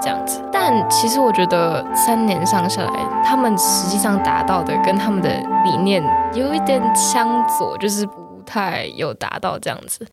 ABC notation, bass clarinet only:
X:1
M:7/8
L:1/8
Q:1/4=115
K:Dm
V:1 name="Bass clarinet" clef=bass
D,,2 A,,2 D,,3 | D,,2 A,,2 D,,3 | C,,2 E,,2 C,,3 | C,,2 E,,2 C,,3 |
D,, z6 |]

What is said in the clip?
这样子，但其实我觉得三年上下来，他们实际上达到的跟他们的理念有一点相左，就是不太有达到这样子。